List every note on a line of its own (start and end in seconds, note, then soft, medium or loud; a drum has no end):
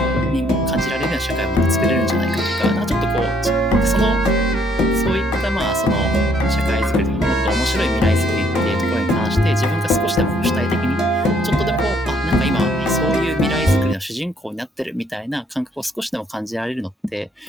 0.00 0.70 C2 medium
0.00 0.21 C3 medium
0.00 0.21 E3 medium
0.00 0.22 G3 medium
0.00 0.22 C4 medium
0.00 0.48 C4 medium
0.00 0.21 E4 medium
0.00 0.22 G4 medium
0.00 0.23 C5 medium
0.23 0.49 G3 soft
0.23 0.49 C4 soft
0.23 0.48 E4 soft
0.23 high conga soft
0.23 claves medium
0.49 0.75 C3 medium
0.49 0.75 E3 medium
0.49 0.75 G3 medium
0.49 0.76 C4 medium
0.49 1.02 E4 medium
0.49 0.75 E4 medium
0.49 high bongo medium
0.49 high conga medium
0.76 1.53 C2 medium
0.76 1.02 G3 soft
0.76 1.02 C4 soft
0.76 1.02 E4 soft
0.76 1.53 G4 medium
0.76 1.53 C5 medium
0.76 high bongo soft
0.76 high conga soft
1.02 1.29 G4 medium
1.02 muted nylon-string guitar stroke medium
1.02 high bongo medium
1.02 high conga soft
1.02 claves medium
1.29 1.56 G3 soft
1.29 1.56 C4 soft
1.29 1.55 E4 soft
1.29 1.82 E4 medium
1.29 high bongo soft
1.29 high conga soft
1.56 2.84 F2 medium
1.56 2.09 C3 medium
1.56 2.09 E3 medium
1.56 2.10 G3 medium
1.56 2.10 E4 medium
1.56 2.13 G4 medium
1.56 2.13 C#5 medium
1.56 high bongo medium
1.56 low bongo medium
1.56 high conga medium
1.83 2.36 C5 medium
1.83 high bongo soft
1.83 high conga medium
2.10 2.36 C3 medium
2.10 2.36 F3 medium
2.10 2.36 G#3 medium
2.10 2.36 C4 medium
2.10 2.35 F4 medium
2.10 2.38 G#4 medium
2.10 2.37 C5 medium
2.10 high bongo medium
2.10 high conga soft
2.10 claves medium
2.36 2.63 G#3 soft
2.36 2.63 C4 soft
2.36 2.63 F4 soft
2.36 2.88 F4 medium
2.36 2.89 G#4 medium
2.36 2.88 A#4 medium
2.36 high conga soft
2.63 2.90 C3 medium
2.63 2.90 F3 medium
2.63 2.90 G#3 medium
2.63 2.90 C4 medium
2.63 2.90 F4 medium
2.63 high bongo medium
2.63 high conga medium
2.91 3.67 A#1 medium
2.91 3.17 G#3 soft
2.91 3.17 C4 soft
2.91 3.17 F4 soft
2.91 3.43 F4 medium
2.91 3.17 F4 medium
2.91 3.17 G#4 medium
2.91 high conga soft
2.91 claves medium
3.17 3.43 C#4 medium
3.17 3.44 G4 medium
3.17 muted nylon-string guitar stroke medium
3.17 high bongo medium
3.17 high conga soft
3.44 3.71 A#3 soft
3.44 3.71 C#4 soft
3.44 3.73 C#4 medium
3.44 3.70 F4 soft
3.44 3.74 F4 medium
3.44 3.97 C#5 medium
3.44 high conga soft
3.71 4.99 G1 medium
3.71 4.24 F3 medium
3.71 4.25 A#3 medium
3.71 4.25 C#4 medium
3.71 4.25 F4 medium
3.71 4.28 A#4 medium
3.71 4.29 C#5 medium
3.71 high bongo medium
3.71 low bongo medium
3.71 high conga medium
3.71 claves medium
3.98 4.25 A#4 medium
3.98 high conga medium
4.25 4.51 G3 medium
4.25 4.52 A#3 medium
4.25 4.78 C#4 medium
4.25 4.52 C#4 medium
4.25 4.52 G4 medium
4.25 4.51 G4 medium
4.25 4.56 C5 medium
4.25 high bongo medium
4.25 high conga soft
4.52 4.78 A#3 soft
4.52 4.79 C#4 soft
4.52 4.78 G4 soft
4.52 5.08 G4 medium
4.52 5.09 A#4 medium
4.52 high conga soft
4.52 claves medium
4.78 5.05 G3 medium
4.78 5.05 A#3 medium
4.78 5.05 C#4 medium
4.78 5.32 G4 medium
4.78 5.04 G4 medium
4.78 high bongo medium
4.78 high conga medium
5.05 5.56 C2 medium
5.05 5.32 A#3 soft
5.05 5.32 C#4 soft
5.05 5.31 G4 soft
5.05 5.32 A#4 medium
5.05 5.34 C#5 medium
5.05 high bongo soft
5.05 high conga soft
5.32 5.61 G4 medium
5.32 5.59 G4 medium
5.32 5.63 C5 medium
5.32 muted nylon-string guitar stroke medium
5.32 high bongo medium
5.32 high conga soft
5.32 claves medium
5.59 5.85 C2 medium
5.59 5.85 G3 soft
5.59 5.85 C4 soft
5.59 5.85 E4 soft
5.59 6.13 E4 medium
5.59 5.87 C5 medium
5.59 5.87 E5 loud
5.59 high bongo soft
5.59 high conga soft
5.85 7.15 C#2 medium
5.85 6.39 C3 medium
5.85 6.39 E3 medium
5.85 6.40 G3 medium
5.85 6.40 C4 medium
5.85 6.40 E4 medium
5.85 6.31 G4 medium
5.85 6.31 C5 medium
5.85 high bongo medium
5.85 low bongo medium
5.85 high conga medium
6.13 6.66 C#5 medium
6.13 high bongo soft
6.13 high conga medium
6.33 6.42 E5 medium
6.33 6.43 G5 medium
6.40 6.66 C#3 medium
6.40 6.66 F3 medium
6.40 6.67 G#3 medium
6.40 6.67 C#4 medium
6.40 6.66 F4 medium
6.40 6.94 C#5 medium
6.40 6.95 F5 loud
6.40 high bongo medium
6.40 high conga soft
6.40 claves medium
6.67 6.94 G#3 soft
6.67 6.94 C#4 soft
6.67 6.93 F4 soft
6.67 7.20 G#4 medium
6.67 high conga soft
6.94 7.20 C#3 medium
6.94 7.20 F3 medium
6.94 7.21 G#3 medium
6.94 7.20 C#4 medium
6.94 7.19 F4 medium
6.94 high bongo medium
6.94 high conga medium
7.20 7.98 C2 medium
7.20 7.47 G#3 soft
7.20 7.47 C#4 soft
7.20 7.74 E4 medium
7.20 7.47 F4 soft
7.20 7.50 A#4 medium
7.20 7.50 C#5 medium
7.20 high conga soft
7.20 claves medium
7.47 7.75 G4 medium
7.47 7.77 C5 loud
7.47 muted nylon-string guitar stroke medium
7.47 high bongo medium
7.47 high conga soft
7.74 8.01 A#3 soft
7.74 8.01 C4 soft
7.74 8.01 E4 soft
7.74 8.00 G4 medium
7.74 8.00 A#4 medium
7.74 8.27 C5 medium
7.74 high conga soft
8.00 9.30 F2 medium
8.00 8.54 C3 medium
8.00 8.55 E3 medium
8.00 8.55 A#3 medium
8.00 8.55 C4 medium
8.00 8.55 E4 medium
8.00 8.56 G4 medium
8.00 8.56 C5 loud
8.00 high bongo medium
8.00 low bongo medium
8.00 high conga medium
8.00 claves medium
8.29 8.55 G#4 medium
8.54 8.82 C3 medium
8.54 8.82 F3 medium
8.54 8.82 G#3 medium
8.54 9.08 C4 medium
8.54 8.82 C4 medium
8.54 9.08 F4 medium
8.54 8.82 F4 medium
8.54 9.11 A#4 medium
8.54 high bongo medium
8.54 high conga soft
8.83 9.10 G#3 soft
8.83 9.09 C4 soft
8.83 9.09 F4 soft
8.83 high conga soft
8.83 claves medium
9.08 9.36 C3 medium
9.08 9.36 F3 medium
9.08 9.36 G#3 medium
9.08 9.36 C4 medium
9.08 9.34 F4 medium
9.08 9.62 F4 medium
9.08 9.36 F4 medium
9.08 9.35 G#4 medium
9.08 high bongo medium
9.08 high conga medium
9.35 9.87 G#2 medium
9.35 9.63 G#3 soft
9.35 9.63 C4 soft
9.35 10.40 F4 medium
9.35 9.63 F4 soft
9.35 10.40 G#4 medium
9.35 high bongo soft
9.35 high conga soft
9.63 9.90 G#4 medium
9.63 muted nylon-string guitar stroke medium
9.63 high bongo medium
9.63 high conga soft
9.63 claves medium
9.90 10.16 G2 medium
9.90 10.17 G#3 soft
9.90 10.17 C4 soft
9.90 10.17 F4 soft
9.90 10.43 F4 medium
9.90 high bongo medium
9.90 high conga soft
10.17 11.45 F2 medium
10.17 10.70 C3 medium
10.17 10.70 F3 medium
10.17 10.71 G#3 medium
10.17 10.71 C4 medium
10.17 10.71 F4 medium
10.17 high bongo medium
10.17 high conga medium
10.44 11.27 F4 medium
10.44 11.25 G#4 medium
10.44 10.71 C5 medium
10.44 low bongo medium
10.44 high conga medium
10.71 10.97 C3 medium
10.71 10.97 F3 medium
10.71 10.97 G#3 medium
10.71 10.98 C4 medium
10.71 10.97 F4 medium
10.71 high bongo medium
10.71 high conga soft
10.71 claves medium
10.98 11.25 G#3 soft
10.98 11.24 C4 soft
10.98 11.24 F4 soft
10.98 11.25 F4 medium
10.98 high conga soft
11.24 11.51 C3 medium
11.24 11.51 F3 medium
11.24 11.51 G#3 medium
11.24 11.52 C4 medium
11.24 11.51 F4 medium
11.24 11.51 G#4 medium
11.24 11.79 G#4 medium
11.24 11.77 C5 medium
11.24 high bongo medium
11.24 high conga medium
11.52 12.29 C2 medium
11.52 11.78 G#3 soft
11.52 11.78 C4 soft
11.52 11.78 F4 soft
11.52 12.05 F4 medium
11.52 high conga soft
11.52 low conga medium
11.52 claves medium
11.78 12.06 F4 medium
11.78 12.07 A#4 medium
11.78 muted nylon-string guitar stroke medium
11.78 high bongo medium
11.78 high conga soft
12.05 12.32 G#3 soft
12.05 12.32 C4 medium
12.05 12.31 F4 medium
12.05 12.62 F4 medium
12.05 12.60 G#4 medium
12.05 12.58 G#4 medium
12.05 high conga soft
12.32 13.60 C2 medium
12.32 12.85 C3 medium
12.32 12.85 F3 medium
12.32 12.86 G#3 medium
12.32 12.86 C4 medium
12.32 12.86 F4 medium
12.32 high bongo medium
12.32 low bongo medium
12.32 high conga medium
12.32 claves medium
12.59 13.40 E4 medium
12.59 13.40 G4 medium
12.59 12.86 C5 medium
12.59 high conga medium
12.86 13.12 C3 medium
12.86 13.12 E3 medium
12.86 13.12 G3 medium
12.86 13.13 C4 medium
12.86 13.12 E4 medium
12.86 high bongo medium
12.86 high conga soft
13.13 13.40 G3 soft
13.13 13.39 C4 soft
13.13 13.39 E4 soft
13.13 13.66 G4 medium
13.13 high bongo soft
13.13 high conga soft
13.13 claves medium
13.39 13.65 C3 medium
13.39 13.66 E3 medium
13.39 13.66 G3 medium
13.39 13.66 C4 medium
13.39 13.65 E4 medium
13.39 13.79 G4 medium
13.39 13.79 A#4 medium
13.39 high bongo medium
13.39 high conga medium
13.66 13.93 G2 loud
13.66 13.93 G3 soft
13.66 13.93 C4 soft
13.66 13.93 C4 medium
13.66 13.92 E4 soft
13.66 high bongo soft
13.66 high conga soft